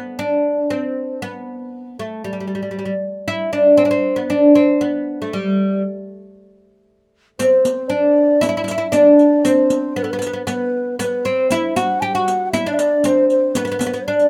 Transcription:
Already playing: B3
0.19 D4
0.70 C4
1.22 B3
1.99 A3
2.24 G3
2.33 G3
2.40 G3
2.47 G3
2.55 G3
2.63 G3
2.71 G3
2.79 G3
2.85 G3
3.28 E4
3.53 D4
3.77 C4
3.85 D4
3.91 C4
4.16 B3
4.30 D4
4.55 C4
4.81 B3
5.22 A3
5.33 G3
7.39 C4 C5, riq
7.65 riq
7.90 D4 D5
8.41 E4 E5, riq
8.49 E4
8.57 E4
8.64 E4
8.68 E4 E5, riq
8.78 E4
8.92 D4 D5, riq
9.19 riq
9.45 C4 C5, riq
9.70 riq
9.96 B3 B4
10.03 B3 A4
10.11 B3 B4
10.19 B3, riq
10.27 B3
10.33 B3
10.47 B3 B4, riq
10.99 B3 B4, riq
11.25 C4 C5, riq
11.50 E4 E5, riq
11.76 F#4 F#5, riq
12.01 G4 G5 A5
12.15 F#4 F#5
12.28 riq
12.52 E4 E5, riq
12.66 D4 D5
12.73 E5
12.79 D5, riq
13.04 C4 C5, riq
13.30 C5, riq
13.55 B3 B4, riq
13.65 B3, riq
13.72 B3
13.79 B3, riq
13.86 B3
13.93 B3, riq
14.07 D4 D5
14.19 riq

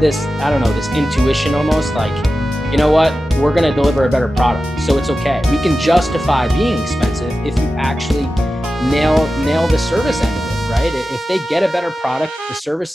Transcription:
Already playing: G#1 G#2 D#3 G#3 B3 G#4 D#5
0.11 D#4 A#4, closed hi-hat
0.39 closed hi-hat
0.51 G#1 C#4
0.64 B3 G#4 B4 D#5, kick, snare, closed hi-hat
0.92 D#2 B3, closed hi-hat
1.16 G#1 B3 G#4 C#5 D#5, kick, closed hi-hat
1.45 closed hi-hat, floor tom
1.57 D#4
1.70 B3 G#4 B4 D#5, kick, snare, closed hi-hat
1.85 floor tom
1.98 F#1 G#2 D#3 G#4, closed hi-hat
2.23 G#1 B3 D#4 G#4 B4 C#5, kick, closed hi-hat
2.52 closed hi-hat
2.65 G#1 C#4
2.77 B3 G#4 A#4 D#5, kick, snare, closed hi-hat
3.04 D#2 B3, closed hi-hat
3.30 G#1 B3 D#4 G#4 D#5, kick, closed hi-hat
3.58 closed hi-hat, floor tom
3.71 D#4
3.84 B3 G#4 D#5, kick, snare, closed hi-hat
3.98 floor tom
4.11 C#2, closed hi-hat
4.36 D#2 A#2 D#3 F#3 A#3 F#4 A#4 D#5, kick, closed hi-hat
4.64 closed hi-hat
4.77 D#2 D#4
4.90 A#3 F#4 C#5 F#5, kick, snare, closed hi-hat
5.17 A#1 C#4, closed hi-hat
5.44 D#2 A#3 C#4 F#4 D#5 F#5, kick, closed hi-hat
5.70 closed hi-hat, floor tom
5.84 D#4, snare
5.97 A#3 F#4 G#4 C#5, kick, snare, closed hi-hat
6.10 floor tom
6.24 C#2 D#5, closed hi-hat
6.50 D#2 A#2 A#3 F#4 D#5, kick, closed hi-hat
6.77 closed hi-hat
6.90 D#2 D#4
7.02 A#3 F#4 G#4, kick, snare, closed hi-hat
7.30 A#1 C#4, closed hi-hat
7.57 D#2 A#3 C#4 F#4 D#5, kick, closed hi-hat
7.84 G#5 A#5, closed hi-hat, floor tom
7.97 D#4 C#6
8.10 F#5 D#6, kick, snare, closed hi-hat
8.24 A#5, floor tom
8.37 A#1 C#3 F3 A#3 F4 C#5 F5, kick, closed hi-hat
8.64 F4 G#4, closed hi-hat
8.90 closed hi-hat, floor tom
9.04 A#1 D#4
9.17 A#3 F4 A#4 C#5, kick, snare, closed hi-hat
9.25 D#5
9.43 F2 C#4 B4, closed hi-hat
9.70 A#1 A#3 C#4 F4 A#4 C#5, kick, closed hi-hat
9.97 closed hi-hat, floor tom
10.10 D#4
10.23 A#3 F4 D#5, kick, snare, closed hi-hat
10.36 floor tom
10.50 G#1, closed hi-hat
10.77 kick, crash
11.83 reverse cymbal
12.38 G#4

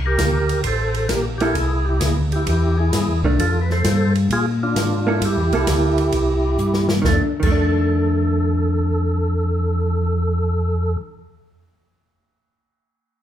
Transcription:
Already playing: C2
0.06 G4 A#4
0.18 D2, kick, snare, hi-hat pedal, ride
0.49 ride
0.64 A1 A4 C5, kick, ride
0.94 ride
1.08 A#1 G4 A#4, kick, snare, hi-hat pedal, ride
1.38 A#3 E4 G4, ride
1.43 A4
1.53 C2 G#4, kick, ride
1.57 E4
1.85 E4 G4
2.00 D2 E4 G#4, kick, snare, hi-hat pedal, ride
2.32 E4 G4, ride
2.46 E2 E4 G4, kick, ride
2.78 E4 G#4
2.92 G2, kick, snare, hi-hat pedal, ride
3.07 E2
3.22 C2 D#3 A3 D4, kick
3.38 F2 F4 A4, kick, ride
3.61 B4
3.70 A4 C5, snare
3.84 G2, kick, snare, hi-hat pedal, ride
4.15 ride
4.30 A#2 F4 G#4, kick, ride
4.63 D4 F4
4.76 G#2, kick, snare, hi-hat pedal, ride
5.07 A#3 E4 A4
5.21 G2 E4 G4, kick, ride
5.37 E2
5.52 C2 A#3 E4 A4, ride
5.67 D2, kick, snare, hi-hat pedal, ride
5.98 ride
6.12 C2, kick, ride
6.58 G2, hi-hat pedal
6.74 snare
6.89 snare
7.02 F2 D#3 A4, kick, snare
7.08 A3
7.13 D4
7.40 F2 D#3 A4, kick, crash
7.47 A3
7.52 D4

